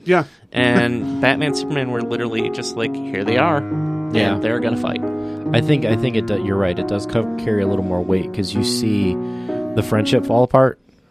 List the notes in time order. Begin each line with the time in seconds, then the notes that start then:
0.57 F#2
1.01 C#3
1.48 F#4 G#4
1.94 A#3
2.39 F#4 G#4
2.83 C#3
3.26 G#2
3.71 D#3
4.15 D#4 G#4
4.58 B3
5.02 D#4 G#4
5.45 D#3
5.90 A#2
6.35 F#3
6.78 D#4 F#4
7.21 A#3
7.65 D#4 F#4
8.10 F#3
8.55 B2
9.01 F#3
9.48 D#4 F#4
9.94 C#4